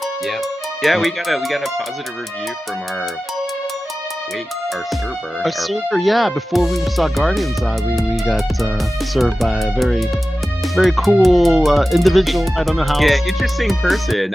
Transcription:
0.02 C#5 A#5, closed hi-hat
0.23 closed hi-hat
0.43 C#6, closed hi-hat
0.64 D#5 A#5, closed hi-hat
0.84 A#5, closed hi-hat
1.04 closed hi-hat
1.25 F5 D#6, closed hi-hat
1.45 C#6, closed hi-hat
1.66 F5 C6, closed hi-hat
1.86 F#5, closed hi-hat
2.06 D#5, closed hi-hat
2.27 D#5, closed hi-hat
2.47 A#5, closed hi-hat
2.68 F#5, closed hi-hat
2.88 F#5, closed hi-hat
3.08 closed hi-hat
3.29 C#5 A#5, closed hi-hat
3.49 closed hi-hat
3.70 C#6, closed hi-hat
3.90 D#5 A#5, closed hi-hat
4.10 A#5, closed hi-hat
4.31 closed hi-hat
4.51 F5 D#6, closed hi-hat
4.72 C#6, closed hi-hat
4.92 F5, kick, snare
5.12 F#5
5.33 F5
5.53 D#5
5.74 F5
5.94 A5
6.14 C5
6.55 A#1 C#5, kick, closed hi-hat, crash
6.76 closed hi-hat
6.87 A#1, kick
6.96 closed hi-hat
7.16 A#1 D#5, kick, closed hi-hat
7.37 snare, closed hi-hat
7.57 A#1, kick, closed hi-hat
7.78 F5, closed hi-hat
7.89 C#2
7.98 D#1, kick, closed hi-hat
8.19 F5, closed hi-hat
8.30 F#1
8.39 D#1 F#5, cross-stick, closed hi-hat
8.50 D#1, kick
8.59 D#5, closed hi-hat
8.80 F#1 D#5, kick, open hi-hat
9.01 snare, closed hi-hat
9.11 A#1
9.21 D#1 F#5, kick, closed hi-hat
9.32 cross-stick
9.41 D#1 F#5, kick, closed hi-hat
9.62 closed hi-hat
9.82 A#1 C#5, kick, closed hi-hat
10.02 closed hi-hat
10.13 A#1, kick
10.23 closed hi-hat
10.43 F2 D#5, kick, closed hi-hat
10.64 snare, closed hi-hat
10.84 A#1, kick, closed hi-hat
11.04 A#2 F5, closed hi-hat
11.25 F1, kick, closed hi-hat
11.45 F5, closed hi-hat
11.66 F#5, cross-stick, closed hi-hat
11.77 C2, kick
11.86 F5, closed hi-hat
11.91 closed hi-hat
11.97 A1, closed hi-hat
12.02 closed hi-hat
12.06 F1 D#5, kick, closed hi-hat
12.27 F5, snare, closed hi-hat
12.47 F1 A5, kick, closed hi-hat
12.58 cross-stick
12.68 F1 C5, kick, closed hi-hat
12.88 closed hi-hat
12.95 closed hi-hat
12.99 F1, kick, closed hi-hat
13.08 A#1 C#5 A#5, kick, closed hi-hat
13.29 closed hi-hat
13.40 A#1, kick
13.49 C#6, closed hi-hat
13.70 A#1 D#5 A#5, kick, closed hi-hat
13.90 A#5, snare, closed hi-hat

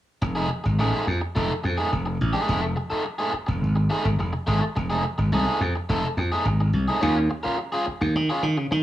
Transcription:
0.22 F1, muted overdriven electric guitar stroke
0.35 A3 D#4 G#4
0.50 muted overdriven electric guitar stroke
0.64 G#1, muted overdriven electric guitar stroke
0.79 A1 A3 D#4 G#4
1.07 F2, muted overdriven electric guitar stroke
1.21 muted overdriven electric guitar stroke
1.35 F1 A3 D#4 A4
1.64 F2, muted overdriven electric guitar stroke
1.78 A3 D#4 G#4
1.92 F1, muted overdriven electric guitar stroke
2.06 muted overdriven electric guitar stroke
2.21 A1
2.33 A3 D#4 G#4
2.47 F1 A3 D#4 G#4
2.62 muted overdriven electric guitar stroke
2.76 muted overdriven electric guitar stroke
2.90 A3 D#4 A4, muted slap bass stroke
3.05 muted overdriven electric guitar stroke
3.19 A3 D#4 G#4
3.33 muted overdriven electric guitar stroke, muted slap bass stroke
3.47 F1, muted overdriven electric guitar stroke
3.63 G#1
3.76 muted overdriven electric guitar stroke
3.90 A3 D#4 G#4
4.05 G#1, muted overdriven electric guitar stroke
4.19 F1, muted overdriven electric guitar stroke
4.33 muted overdriven electric guitar stroke
4.47 G#1 A3 D#4 G#4
4.62 muted overdriven electric guitar stroke
4.76 F1, muted overdriven electric guitar stroke
4.90 A3 D#4 G#4
5.05 muted overdriven electric guitar stroke
5.18 G#1, muted overdriven electric guitar stroke
5.32 C2 A3 D#4 G#4
5.61 F2, muted overdriven electric guitar stroke
5.76 muted overdriven electric guitar stroke
5.89 F1 A3 D#4 A4
6.17 F2, muted overdriven electric guitar stroke
6.32 A3 D#4 G#4
6.45 G#1, muted overdriven electric guitar stroke
6.61 muted overdriven electric guitar stroke
6.73 C2
6.88 A3 D#4 G#4
7.01 D#2 C#4 F4 G#4
7.16 muted overdriven electric guitar stroke
7.30 muted overdriven electric guitar stroke
7.43 C#4 F4 A#4, muted slap bass stroke
7.58 muted overdriven electric guitar stroke
7.72 C#4 F4 G#4
7.86 muted overdriven electric guitar stroke, muted slap bass stroke
8.01 D#2, muted overdriven electric guitar stroke
8.15 D#3, muted overdriven electric guitar stroke
8.29 C#4 F4 G#4
8.43 D#3, muted overdriven electric guitar stroke
8.57 C#3, muted overdriven electric guitar stroke
8.71 D#3, muted overdriven electric guitar stroke

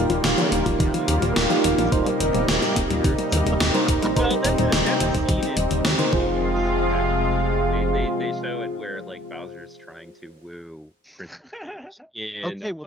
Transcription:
Already playing: D#3 G3 A#3 D#4 F4 G4
0.10 D#1 F3, closed hi-hat
0.24 D#1 D#3, snare, closed hi-hat
0.38 F3, closed hi-hat
0.52 D#1 G3, closed hi-hat
0.66 D#1 F3, kick, closed hi-hat
0.80 D#1 D#3, kick, closed hi-hat
0.94 F3, closed hi-hat
1.08 D#2 G3, closed hi-hat
1.22 D#1 F3, closed hi-hat
1.36 D#1 D#3, snare, closed hi-hat
1.50 F3 D#4 F4 G4, closed hi-hat
1.64 D#1 G3, closed hi-hat
1.78 A#1 F3, closed hi-hat
1.92 D#1 C3 D#3 D#4 A#4 C5, kick, closed hi-hat
2.06 G3, closed hi-hat
2.20 D#1 A#3, closed hi-hat
2.34 D#1 G3, closed hi-hat
2.48 D#1 D#3, snare, closed hi-hat
2.62 G3, closed hi-hat
2.76 D#1 A#3, kick, closed hi-hat
2.90 D#1 G3, closed hi-hat
3.04 D#1 D#3, kick, closed hi-hat
3.18 G3, closed hi-hat
3.32 D#2 A#3, closed hi-hat
3.46 D#1 G3, closed hi-hat
3.60 D#1 D#3, snare, closed hi-hat
3.74 G3 D#4 A#4 C5, closed hi-hat
3.88 D#1 A#3, kick, closed hi-hat
4.02 A#1 G3, closed hi-hat
4.16 D#1 D#3 C4 D#4 A#4 C5, kick, closed hi-hat
4.31 G3, closed hi-hat
4.44 D#1 A#3, closed hi-hat
4.58 D#1 G3, closed hi-hat
4.72 D#1 D#3, snare, closed hi-hat
4.86 G3, closed hi-hat
5.00 D#1 A#3, closed hi-hat
5.14 D#1 G3, kick, closed hi-hat
5.28 D#1 D#3, kick, closed hi-hat
5.43 G3, closed hi-hat
5.57 D#1 D#3, closed hi-hat
5.71 D#1 D#3, closed hi-hat
5.85 D#2 G3, snare, closed hi-hat
5.99 D#3 D#4 A#4 C5, closed hi-hat
6.13 F1 C3 F3 G#3 F4 G#4 C5, kick

